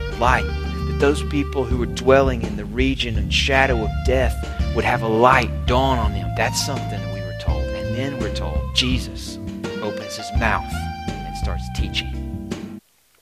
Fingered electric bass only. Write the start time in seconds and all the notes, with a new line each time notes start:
Already playing: G1
0.27 D2
0.81 D2
1.71 G1
2.07 E2
2.42 G1
2.79 G1
3.15 D2
3.70 D2
4.59 D2
4.95 C3
5.31 D2
5.67 D2
6.03 A1
6.59 A1
7.48 C2
7.84 A2
8.19 C2
8.56 C2
8.92 G2
9.47 G2
10.35 G1
10.72 E2
11.07 G1
11.43 B1
11.79 C2
12.33 G2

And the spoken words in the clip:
light, that those people who were dwelling in the region and shadow of death would have a light dawn on them. That's something that we were told. And then we're told Jesus opens his mouth and starts teaching.